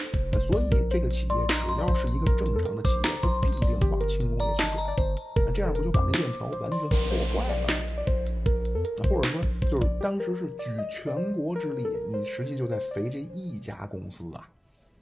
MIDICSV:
0, 0, Header, 1, 6, 480
1, 0, Start_track
1, 0, Key_signature, -2, "major"
1, 0, Tempo, 387097
1, 890, Time_signature, 4, 2, 24, 8
1, 17736, End_track
2, 0, Start_track
2, 0, Title_t, "Synth bell"
2, 0, Program_c, 0, 98
2, 1612, Note_on_c, 0, 84, 84
2, 1839, Note_off_c, 0, 84, 0
2, 1847, Note_on_c, 0, 82, 95
2, 2077, Note_off_c, 0, 82, 0
2, 2095, Note_on_c, 0, 84, 86
2, 2769, Note_off_c, 0, 84, 0
2, 3529, Note_on_c, 0, 86, 74
2, 3758, Note_off_c, 0, 86, 0
2, 3770, Note_on_c, 0, 82, 90
2, 3998, Note_off_c, 0, 82, 0
2, 4010, Note_on_c, 0, 84, 92
2, 4238, Note_off_c, 0, 84, 0
2, 5459, Note_on_c, 0, 82, 91
2, 5683, Note_off_c, 0, 82, 0
2, 5689, Note_on_c, 0, 81, 89
2, 5918, Note_off_c, 0, 81, 0
2, 5925, Note_on_c, 0, 82, 80
2, 6604, Note_off_c, 0, 82, 0
2, 7368, Note_on_c, 0, 86, 81
2, 8280, Note_off_c, 0, 86, 0
2, 8330, Note_on_c, 0, 84, 81
2, 8558, Note_off_c, 0, 84, 0
2, 17736, End_track
3, 0, Start_track
3, 0, Title_t, "Synth keys"
3, 0, Program_c, 1, 88
3, 0, Note_on_c, 1, 72, 83
3, 367, Note_off_c, 1, 72, 0
3, 409, Note_on_c, 1, 72, 84
3, 621, Note_off_c, 1, 72, 0
3, 649, Note_on_c, 1, 74, 80
3, 861, Note_off_c, 1, 74, 0
3, 894, Note_on_c, 1, 70, 88
3, 1104, Note_off_c, 1, 70, 0
3, 1131, Note_on_c, 1, 72, 84
3, 1582, Note_off_c, 1, 72, 0
3, 1609, Note_on_c, 1, 74, 84
3, 1821, Note_off_c, 1, 74, 0
3, 1851, Note_on_c, 1, 75, 82
3, 2189, Note_off_c, 1, 75, 0
3, 2210, Note_on_c, 1, 74, 89
3, 2316, Note_off_c, 1, 74, 0
3, 2328, Note_on_c, 1, 72, 79
3, 2541, Note_off_c, 1, 72, 0
3, 2809, Note_on_c, 1, 70, 98
3, 3148, Note_off_c, 1, 70, 0
3, 3170, Note_on_c, 1, 69, 91
3, 3276, Note_off_c, 1, 69, 0
3, 3290, Note_on_c, 1, 70, 81
3, 3502, Note_off_c, 1, 70, 0
3, 3530, Note_on_c, 1, 72, 92
3, 4207, Note_off_c, 1, 72, 0
3, 4253, Note_on_c, 1, 72, 73
3, 4463, Note_off_c, 1, 72, 0
3, 4486, Note_on_c, 1, 74, 77
3, 4699, Note_off_c, 1, 74, 0
3, 4728, Note_on_c, 1, 67, 96
3, 4941, Note_off_c, 1, 67, 0
3, 4967, Note_on_c, 1, 70, 87
3, 5420, Note_off_c, 1, 70, 0
3, 5454, Note_on_c, 1, 74, 91
3, 5664, Note_off_c, 1, 74, 0
3, 5692, Note_on_c, 1, 75, 84
3, 6029, Note_off_c, 1, 75, 0
3, 6049, Note_on_c, 1, 74, 88
3, 6155, Note_off_c, 1, 74, 0
3, 6168, Note_on_c, 1, 72, 78
3, 6380, Note_off_c, 1, 72, 0
3, 6649, Note_on_c, 1, 70, 102
3, 6988, Note_off_c, 1, 70, 0
3, 7012, Note_on_c, 1, 69, 96
3, 7117, Note_off_c, 1, 69, 0
3, 7132, Note_on_c, 1, 70, 89
3, 7343, Note_off_c, 1, 70, 0
3, 7369, Note_on_c, 1, 72, 84
3, 8046, Note_off_c, 1, 72, 0
3, 8089, Note_on_c, 1, 72, 85
3, 8301, Note_off_c, 1, 72, 0
3, 8328, Note_on_c, 1, 74, 81
3, 8541, Note_off_c, 1, 74, 0
3, 8574, Note_on_c, 1, 70, 83
3, 8784, Note_off_c, 1, 70, 0
3, 8811, Note_on_c, 1, 72, 77
3, 9262, Note_off_c, 1, 72, 0
3, 9289, Note_on_c, 1, 74, 84
3, 9501, Note_off_c, 1, 74, 0
3, 9531, Note_on_c, 1, 75, 80
3, 9869, Note_off_c, 1, 75, 0
3, 9890, Note_on_c, 1, 74, 85
3, 9996, Note_off_c, 1, 74, 0
3, 10008, Note_on_c, 1, 72, 78
3, 10220, Note_off_c, 1, 72, 0
3, 10489, Note_on_c, 1, 70, 90
3, 10828, Note_off_c, 1, 70, 0
3, 10851, Note_on_c, 1, 69, 90
3, 10956, Note_off_c, 1, 69, 0
3, 10970, Note_on_c, 1, 70, 73
3, 11181, Note_off_c, 1, 70, 0
3, 11210, Note_on_c, 1, 72, 89
3, 11887, Note_off_c, 1, 72, 0
3, 11933, Note_on_c, 1, 72, 71
3, 12143, Note_off_c, 1, 72, 0
3, 12165, Note_on_c, 1, 74, 75
3, 12379, Note_off_c, 1, 74, 0
3, 12408, Note_on_c, 1, 67, 90
3, 12620, Note_off_c, 1, 67, 0
3, 12646, Note_on_c, 1, 70, 83
3, 13099, Note_off_c, 1, 70, 0
3, 13134, Note_on_c, 1, 74, 89
3, 13344, Note_off_c, 1, 74, 0
3, 13372, Note_on_c, 1, 75, 78
3, 13710, Note_off_c, 1, 75, 0
3, 13729, Note_on_c, 1, 74, 80
3, 13835, Note_off_c, 1, 74, 0
3, 13848, Note_on_c, 1, 72, 73
3, 14060, Note_off_c, 1, 72, 0
3, 14330, Note_on_c, 1, 70, 100
3, 14668, Note_off_c, 1, 70, 0
3, 14692, Note_on_c, 1, 69, 87
3, 14797, Note_off_c, 1, 69, 0
3, 14812, Note_on_c, 1, 70, 80
3, 15023, Note_off_c, 1, 70, 0
3, 15050, Note_on_c, 1, 72, 80
3, 15727, Note_off_c, 1, 72, 0
3, 15769, Note_on_c, 1, 72, 77
3, 15981, Note_off_c, 1, 72, 0
3, 16009, Note_on_c, 1, 74, 74
3, 16221, Note_off_c, 1, 74, 0
3, 17736, End_track
4, 0, Start_track
4, 0, Title_t, "808-style bass"
4, 0, Program_c, 2, 38
4, 170, Note_on_c, 2, 29, 105
4, 400, Note_off_c, 2, 29, 0
4, 410, Note_on_c, 2, 29, 113
4, 641, Note_off_c, 2, 29, 0
4, 651, Note_on_c, 2, 36, 105
4, 881, Note_off_c, 2, 36, 0
4, 890, Note_on_c, 2, 34, 114
4, 2281, Note_off_c, 2, 34, 0
4, 2330, Note_on_c, 2, 34, 109
4, 2690, Note_on_c, 2, 33, 106
4, 2709, Note_off_c, 2, 34, 0
4, 2804, Note_off_c, 2, 33, 0
4, 2810, Note_on_c, 2, 34, 110
4, 3170, Note_on_c, 2, 41, 102
4, 3189, Note_off_c, 2, 34, 0
4, 3284, Note_off_c, 2, 41, 0
4, 3530, Note_on_c, 2, 34, 107
4, 3760, Note_off_c, 2, 34, 0
4, 4010, Note_on_c, 2, 34, 104
4, 4240, Note_off_c, 2, 34, 0
4, 4250, Note_on_c, 2, 34, 106
4, 4481, Note_off_c, 2, 34, 0
4, 4492, Note_on_c, 2, 34, 105
4, 4721, Note_off_c, 2, 34, 0
4, 4730, Note_on_c, 2, 31, 114
4, 6121, Note_off_c, 2, 31, 0
4, 6170, Note_on_c, 2, 31, 110
4, 6401, Note_off_c, 2, 31, 0
4, 6650, Note_on_c, 2, 29, 110
4, 7342, Note_off_c, 2, 29, 0
4, 7370, Note_on_c, 2, 41, 109
4, 7601, Note_off_c, 2, 41, 0
4, 8571, Note_on_c, 2, 34, 110
4, 9961, Note_off_c, 2, 34, 0
4, 10011, Note_on_c, 2, 34, 104
4, 10370, Note_on_c, 2, 33, 101
4, 10389, Note_off_c, 2, 34, 0
4, 10484, Note_off_c, 2, 33, 0
4, 10490, Note_on_c, 2, 34, 109
4, 10850, Note_on_c, 2, 41, 101
4, 10869, Note_off_c, 2, 34, 0
4, 10964, Note_off_c, 2, 41, 0
4, 11210, Note_on_c, 2, 34, 103
4, 11441, Note_off_c, 2, 34, 0
4, 11690, Note_on_c, 2, 34, 100
4, 11920, Note_off_c, 2, 34, 0
4, 11930, Note_on_c, 2, 34, 105
4, 12161, Note_off_c, 2, 34, 0
4, 12171, Note_on_c, 2, 34, 106
4, 12401, Note_off_c, 2, 34, 0
4, 17736, End_track
5, 0, Start_track
5, 0, Title_t, "Downlifter"
5, 0, Program_c, 3, 103
5, 8571, Note_on_c, 3, 60, 84
5, 12410, Note_off_c, 3, 60, 0
5, 17736, End_track
6, 0, Start_track
6, 0, Title_t, "Drums"
6, 170, Note_on_c, 9, 36, 97
6, 174, Note_on_c, 9, 42, 82
6, 294, Note_off_c, 9, 36, 0
6, 298, Note_off_c, 9, 42, 0
6, 410, Note_on_c, 9, 36, 95
6, 414, Note_on_c, 9, 42, 76
6, 534, Note_off_c, 9, 36, 0
6, 538, Note_off_c, 9, 42, 0
6, 649, Note_on_c, 9, 46, 89
6, 651, Note_on_c, 9, 36, 100
6, 773, Note_off_c, 9, 46, 0
6, 775, Note_off_c, 9, 36, 0
6, 890, Note_on_c, 9, 36, 114
6, 890, Note_on_c, 9, 42, 77
6, 1014, Note_off_c, 9, 36, 0
6, 1014, Note_off_c, 9, 42, 0
6, 1129, Note_on_c, 9, 42, 77
6, 1253, Note_off_c, 9, 42, 0
6, 1371, Note_on_c, 9, 42, 76
6, 1495, Note_off_c, 9, 42, 0
6, 1612, Note_on_c, 9, 42, 80
6, 1736, Note_off_c, 9, 42, 0
6, 1847, Note_on_c, 9, 42, 74
6, 1850, Note_on_c, 9, 38, 119
6, 1857, Note_on_c, 9, 39, 98
6, 1971, Note_off_c, 9, 42, 0
6, 1974, Note_off_c, 9, 38, 0
6, 1981, Note_off_c, 9, 39, 0
6, 2094, Note_on_c, 9, 42, 75
6, 2218, Note_off_c, 9, 42, 0
6, 2330, Note_on_c, 9, 36, 95
6, 2334, Note_on_c, 9, 42, 77
6, 2454, Note_off_c, 9, 36, 0
6, 2458, Note_off_c, 9, 42, 0
6, 2569, Note_on_c, 9, 42, 90
6, 2693, Note_off_c, 9, 42, 0
6, 2810, Note_on_c, 9, 36, 117
6, 2810, Note_on_c, 9, 42, 79
6, 2934, Note_off_c, 9, 36, 0
6, 2934, Note_off_c, 9, 42, 0
6, 3048, Note_on_c, 9, 42, 77
6, 3172, Note_off_c, 9, 42, 0
6, 3291, Note_on_c, 9, 42, 80
6, 3415, Note_off_c, 9, 42, 0
6, 3530, Note_on_c, 9, 36, 92
6, 3532, Note_on_c, 9, 42, 82
6, 3654, Note_off_c, 9, 36, 0
6, 3656, Note_off_c, 9, 42, 0
6, 3767, Note_on_c, 9, 42, 73
6, 3770, Note_on_c, 9, 38, 121
6, 3777, Note_on_c, 9, 39, 99
6, 3891, Note_off_c, 9, 42, 0
6, 3894, Note_off_c, 9, 38, 0
6, 3901, Note_off_c, 9, 39, 0
6, 4009, Note_on_c, 9, 36, 100
6, 4014, Note_on_c, 9, 42, 78
6, 4133, Note_off_c, 9, 36, 0
6, 4138, Note_off_c, 9, 42, 0
6, 4250, Note_on_c, 9, 36, 97
6, 4250, Note_on_c, 9, 42, 64
6, 4310, Note_off_c, 9, 42, 0
6, 4310, Note_on_c, 9, 42, 65
6, 4371, Note_off_c, 9, 42, 0
6, 4371, Note_on_c, 9, 42, 64
6, 4374, Note_off_c, 9, 36, 0
6, 4430, Note_off_c, 9, 42, 0
6, 4430, Note_on_c, 9, 42, 65
6, 4490, Note_on_c, 9, 46, 88
6, 4492, Note_on_c, 9, 36, 101
6, 4554, Note_off_c, 9, 42, 0
6, 4614, Note_off_c, 9, 46, 0
6, 4616, Note_off_c, 9, 36, 0
6, 4730, Note_on_c, 9, 36, 117
6, 4730, Note_on_c, 9, 42, 81
6, 4854, Note_off_c, 9, 36, 0
6, 4854, Note_off_c, 9, 42, 0
6, 4969, Note_on_c, 9, 42, 77
6, 5093, Note_off_c, 9, 42, 0
6, 5212, Note_on_c, 9, 42, 81
6, 5336, Note_off_c, 9, 42, 0
6, 5452, Note_on_c, 9, 42, 81
6, 5576, Note_off_c, 9, 42, 0
6, 5687, Note_on_c, 9, 42, 75
6, 5690, Note_on_c, 9, 38, 125
6, 5697, Note_on_c, 9, 39, 100
6, 5811, Note_off_c, 9, 42, 0
6, 5814, Note_off_c, 9, 38, 0
6, 5821, Note_off_c, 9, 39, 0
6, 5934, Note_on_c, 9, 42, 75
6, 6058, Note_off_c, 9, 42, 0
6, 6170, Note_on_c, 9, 36, 98
6, 6174, Note_on_c, 9, 42, 74
6, 6294, Note_off_c, 9, 36, 0
6, 6298, Note_off_c, 9, 42, 0
6, 6410, Note_on_c, 9, 42, 86
6, 6534, Note_off_c, 9, 42, 0
6, 6650, Note_on_c, 9, 42, 81
6, 6651, Note_on_c, 9, 36, 117
6, 6774, Note_off_c, 9, 42, 0
6, 6775, Note_off_c, 9, 36, 0
6, 6889, Note_on_c, 9, 42, 78
6, 7013, Note_off_c, 9, 42, 0
6, 7132, Note_on_c, 9, 42, 78
6, 7256, Note_off_c, 9, 42, 0
6, 7370, Note_on_c, 9, 36, 93
6, 7372, Note_on_c, 9, 42, 84
6, 7494, Note_off_c, 9, 36, 0
6, 7496, Note_off_c, 9, 42, 0
6, 7608, Note_on_c, 9, 42, 71
6, 7610, Note_on_c, 9, 38, 120
6, 7617, Note_on_c, 9, 39, 96
6, 7732, Note_off_c, 9, 42, 0
6, 7734, Note_off_c, 9, 38, 0
6, 7741, Note_off_c, 9, 39, 0
6, 7854, Note_on_c, 9, 42, 80
6, 7978, Note_off_c, 9, 42, 0
6, 8094, Note_on_c, 9, 42, 75
6, 8218, Note_off_c, 9, 42, 0
6, 8330, Note_on_c, 9, 46, 85
6, 8454, Note_off_c, 9, 46, 0
6, 8571, Note_on_c, 9, 36, 116
6, 8571, Note_on_c, 9, 42, 79
6, 8571, Note_on_c, 9, 49, 93
6, 8695, Note_off_c, 9, 36, 0
6, 8695, Note_off_c, 9, 42, 0
6, 8695, Note_off_c, 9, 49, 0
6, 8810, Note_on_c, 9, 42, 74
6, 8934, Note_off_c, 9, 42, 0
6, 9052, Note_on_c, 9, 42, 74
6, 9176, Note_off_c, 9, 42, 0
6, 9292, Note_on_c, 9, 42, 79
6, 9416, Note_off_c, 9, 42, 0
6, 9528, Note_on_c, 9, 42, 69
6, 9531, Note_on_c, 9, 38, 117
6, 9538, Note_on_c, 9, 39, 95
6, 9652, Note_off_c, 9, 42, 0
6, 9655, Note_off_c, 9, 38, 0
6, 9662, Note_off_c, 9, 39, 0
6, 9774, Note_on_c, 9, 42, 71
6, 9898, Note_off_c, 9, 42, 0
6, 10011, Note_on_c, 9, 36, 91
6, 10014, Note_on_c, 9, 42, 74
6, 10135, Note_off_c, 9, 36, 0
6, 10138, Note_off_c, 9, 42, 0
6, 10250, Note_on_c, 9, 42, 85
6, 10374, Note_off_c, 9, 42, 0
6, 10490, Note_on_c, 9, 36, 111
6, 10491, Note_on_c, 9, 42, 79
6, 10614, Note_off_c, 9, 36, 0
6, 10615, Note_off_c, 9, 42, 0
6, 10729, Note_on_c, 9, 42, 73
6, 10853, Note_off_c, 9, 42, 0
6, 10972, Note_on_c, 9, 42, 74
6, 11096, Note_off_c, 9, 42, 0
6, 11210, Note_on_c, 9, 36, 91
6, 11212, Note_on_c, 9, 42, 78
6, 11334, Note_off_c, 9, 36, 0
6, 11336, Note_off_c, 9, 42, 0
6, 11447, Note_on_c, 9, 42, 70
6, 11450, Note_on_c, 9, 38, 113
6, 11457, Note_on_c, 9, 39, 96
6, 11571, Note_off_c, 9, 42, 0
6, 11574, Note_off_c, 9, 38, 0
6, 11581, Note_off_c, 9, 39, 0
6, 11690, Note_on_c, 9, 36, 95
6, 11694, Note_on_c, 9, 42, 77
6, 11814, Note_off_c, 9, 36, 0
6, 11818, Note_off_c, 9, 42, 0
6, 11930, Note_on_c, 9, 36, 90
6, 11930, Note_on_c, 9, 42, 61
6, 11990, Note_off_c, 9, 42, 0
6, 11990, Note_on_c, 9, 42, 60
6, 12050, Note_off_c, 9, 42, 0
6, 12050, Note_on_c, 9, 42, 60
6, 12054, Note_off_c, 9, 36, 0
6, 12110, Note_off_c, 9, 42, 0
6, 12110, Note_on_c, 9, 42, 58
6, 12169, Note_off_c, 9, 42, 0
6, 12169, Note_on_c, 9, 42, 76
6, 12171, Note_on_c, 9, 36, 95
6, 12293, Note_off_c, 9, 42, 0
6, 12295, Note_off_c, 9, 36, 0
6, 17736, End_track
0, 0, End_of_file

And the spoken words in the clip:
所以这个企业只要是一个正常的企业，它必定往轻工业去转。啊，这样不就把那链条完全破坏了吗？啊，或者说，就是当时是举全国之力，你实际就在肥这一家公司啊，